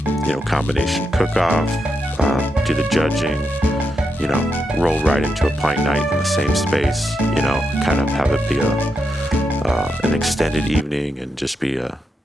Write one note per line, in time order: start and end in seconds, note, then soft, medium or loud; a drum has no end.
0.00 0.28 D2 medium
0.06 0.31 D4 medium
0.06 0.31 F#4 medium
0.06 0.32 A4 medium
0.06 bombo rim medium
0.06 high conga medium
0.06 short guiro medium
0.23 bombo rim medium
0.23 short guiro medium
0.41 0.72 A1 medium
0.41 bombo rim medium
0.41 long guiro medium
0.61 low conga medium
0.77 0.92 E2 medium
0.77 1.03 C#4 medium
0.77 1.03 E4 medium
0.77 1.03 A4 medium
0.77 bombo low medium
0.77 bombo rim medium
0.77 low conga medium
0.77 short guiro medium
0.95 bombo rim medium
0.95 low conga medium
0.95 short guiro medium
1.13 1.42 A1 medium
1.13 1.31 F#5 medium
1.13 bombo low medium
1.13 bombo rim medium
1.13 cowbell medium
1.13 long guiro medium
1.32 1.65 E5 medium
1.49 1.79 A1 medium
1.49 1.75 C#4 medium
1.49 1.75 E4 medium
1.49 1.75 A4 medium
1.49 bombo rim medium
1.49 cowbell medium
1.49 high conga medium
1.49 short guiro medium
1.68 2.04 G#5 medium
1.68 bombo rim medium
1.68 short guiro medium
1.85 2.14 C#2 medium
1.85 bombo rim medium
1.85 cowbell medium
1.85 long guiro medium
2.02 2.11 F#5 medium
2.21 2.49 C#2 medium
2.21 2.46 C#4 medium
2.21 2.46 E4 medium
2.21 2.47 A4 medium
2.21 2.30 E5 medium
2.21 bombo low medium
2.21 bombo rim medium
2.21 cowbell medium
2.21 high conga medium
2.21 low timbale medium
2.21 short guiro medium
2.38 2.46 E5 medium
2.38 bombo rim medium
2.38 short guiro medium
2.55 2.85 A1 loud
2.55 3.05 C#5 loud
2.55 bombo low medium
2.55 bombo rim medium
2.55 cowbell medium
2.55 long guiro medium
2.91 3.21 A1 loud
2.91 3.17 C#4 medium
2.91 3.17 E4 medium
2.91 3.17 A4 medium
2.91 bombo rim medium
2.91 cowbell medium
2.91 high conga medium
2.91 short guiro medium
3.09 3.27 D5 medium
3.09 bombo rim medium
3.09 low conga medium
3.09 short guiro medium
3.27 3.56 C#2 medium
3.27 3.77 C#5 medium
3.27 bombo rim medium
3.27 cowbell medium
3.27 long guiro medium
3.62 3.91 C#2 medium
3.62 3.88 C#4 medium
3.62 3.88 E4 medium
3.62 3.89 A4 medium
3.62 bombo low medium
3.62 bombo rim medium
3.62 cowbell medium
3.62 high conga medium
3.62 low conga medium
3.62 short guiro medium
3.80 bombo rim medium
3.80 short guiro medium
3.98 4.27 E1 loud
3.98 4.07 F#5 loud
3.98 bombo low medium
3.98 bombo rim medium
3.98 cowbell medium
3.98 long guiro medium
4.17 4.50 E5 medium
4.34 4.63 E1 medium
4.34 4.59 B3 medium
4.34 4.59 E4 medium
4.34 4.60 G#4 medium
4.34 bombo rim medium
4.34 cowbell medium
4.34 high conga medium
4.34 short guiro medium
4.52 4.70 F#5 medium
4.52 bombo rim medium
4.52 short guiro medium
4.69 4.98 G#1 loud
4.69 4.78 G#5 medium
4.69 bombo rim medium
4.69 cowbell medium
4.69 long guiro medium
4.88 5.05 G#5 loud
5.05 5.34 G#1 medium
5.05 5.31 B3 medium
5.05 5.31 E4 medium
5.05 5.31 G#4 medium
5.05 5.14 F#5 medium
5.05 bombo low medium
5.05 bombo rim medium
5.05 cowbell medium
5.05 high conga medium
5.05 low timbale medium
5.05 short guiro medium
5.24 5.42 E5 medium
5.24 bombo rim medium
5.24 short guiro medium
5.41 5.70 D2 loud
5.41 5.50 A5 loud
5.41 bombo low medium
5.41 bombo rim medium
5.41 cowbell medium
5.41 long guiro medium
5.60 5.93 F#5 medium
5.76 6.06 D2 medium
5.76 6.02 D4 medium
5.76 6.02 F#4 medium
5.76 6.02 A4 medium
5.76 bombo rim medium
5.76 cowbell medium
5.76 high conga medium
5.76 short guiro medium
5.94 6.62 D5 medium
5.94 bombo rim medium
5.94 short guiro medium
6.12 6.41 F#2 loud
6.12 bombo rim medium
6.12 cowbell medium
6.12 long guiro medium
6.48 6.77 F#2 medium
6.48 6.73 D4 medium
6.48 6.73 F#4 medium
6.48 6.73 A4 medium
6.48 bombo low medium
6.48 bombo rim medium
6.48 cowbell medium
6.48 high conga medium
6.48 low conga medium
6.48 low timbale medium
6.48 short guiro medium
6.66 bombo rim medium
6.66 short guiro medium
6.83 7.12 A1 loud
6.83 6.91 F#5 medium
6.83 bombo low medium
6.83 bombo rim medium
6.83 cowbell medium
6.83 long guiro medium
7.02 7.38 E5 medium
7.19 7.48 A1 loud
7.19 7.44 C#4 medium
7.19 7.44 E4 medium
7.19 7.45 A4 medium
7.19 bombo rim medium
7.19 cowbell medium
7.19 high conga medium
7.19 short guiro medium
7.36 7.75 G#5 loud
7.36 bombo rim medium
7.36 short guiro medium
7.54 7.83 C#2 loud
7.54 bombo rim medium
7.54 cowbell medium
7.54 long guiro medium
7.73 7.92 F#5 medium
7.73 high conga medium
7.90 8.19 C#2 medium
7.90 8.15 C#4 medium
7.90 8.16 E4 medium
7.90 8.16 A4 medium
7.90 7.99 E5 medium
7.90 bombo low medium
7.90 bombo rim medium
7.90 cowbell medium
7.90 high conga medium
7.90 short guiro medium
8.08 8.18 E5 medium
8.08 bombo rim medium
8.08 short guiro medium
8.25 8.54 A1 loud
8.25 8.82 C#5 medium
8.25 bombo low medium
8.25 bombo rim medium
8.25 cowbell medium
8.25 long guiro medium
8.60 8.91 A1 medium
8.60 8.87 C#4 medium
8.60 8.87 E4 medium
8.60 8.87 A4 medium
8.60 bombo rim medium
8.60 cowbell medium
8.60 high conga medium
8.60 short guiro medium
8.78 8.88 D5 medium
8.78 bombo rim medium
8.78 short guiro medium
8.96 9.26 C#2 loud
8.96 9.48 C#5 medium
8.96 bombo rim medium
8.96 cowbell medium
8.96 long guiro medium
9.31 9.61 C#2 medium
9.31 9.58 C#4 medium
9.31 9.58 E4 medium
9.31 9.58 A4 medium
9.31 bombo low medium
9.31 bombo rim medium
9.31 cowbell medium
9.31 high conga medium
9.31 low conga medium
9.31 short guiro medium
9.50 bombo rim medium
9.50 short guiro medium
9.68 9.97 E1 loud
9.68 9.88 F#5 loud
9.68 bombo low medium
9.68 bombo rim medium
9.68 cowbell medium
9.68 long guiro medium
9.87 10.03 E5 medium
10.03 10.33 E1 loud
10.03 10.29 B3 medium
10.03 10.29 E4 medium
10.03 10.29 G#4 medium
10.03 10.12 E5 medium
10.03 bombo rim medium
10.03 cowbell medium
10.03 high conga medium
10.03 short guiro medium
10.21 10.30 F#5 medium
10.21 bombo rim medium
10.21 short guiro medium
10.38 10.68 G#1 loud
10.38 10.56 G#5 medium
10.38 bombo rim medium
10.38 cowbell medium
10.38 long guiro medium
10.56 10.66 G#5 medium
10.56 high conga medium
10.74 10.81 G#1 medium
10.74 10.81 B3 medium
10.74 10.81 E4 medium
10.74 10.81 G#4 medium
10.74 10.81 F#5 medium
10.74 bombo low medium
10.74 bombo rim medium
10.74 cowbell medium
10.74 high conga medium
10.74 short guiro medium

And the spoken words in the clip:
you know combination cook off, uh, do the judging, you know roll right into a pint night in the same space. You know, kind of have it be a uh, an extended evening and just be a